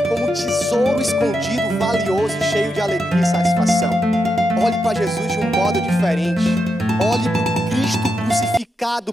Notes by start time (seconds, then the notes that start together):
Already playing: D3 D4
0.05 D5
0.17 D5
0.28 F4
0.39 D5
0.48 D5
0.61 D5
0.73 A3
0.86 D5
0.98 D5
1.08 D5
1.21 C#3
1.34 E5
1.45 E5
1.58 E5
1.70 G3
1.81 E5
1.94 E5
2.06 E5
2.18 D3
2.29 E5
2.41 E5
2.52 E5
2.64 D4
2.76 E5
2.88 E5
3.00 E5
3.11 F3
3.23 F5
3.34 F5
3.45 F5
3.56 A3
3.68 F5
3.82 F5
3.92 F5
4.02 A3
4.13 F5
4.25 F5
4.38 F5
4.50 A3
4.61 F5
4.72 F5
4.84 F5
4.95 E3
5.07 G5
5.17 G5
5.29 G5
5.41 A#3
5.53 G5
5.65 G5
5.75 G5
5.88 F3
5.99 C5
6.11 C5
6.25 C5
6.36 A3
6.46 C5
6.57 C5
6.66 C5
6.80 A2
6.89 A5
7.01 A5
7.12 A5
7.25 E3
7.35 A5
7.46 A5
7.56 A5
7.71 A2
7.84 A5
7.94 A5
8.05 A5
8.18 A3
8.30 F5
8.42 F5
8.54 F5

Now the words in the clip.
como tesouro escondido, valioso e cheio de alegria e satisfação. Olhe para Jesus de um modo diferente. Olhe para o Cristo crucificado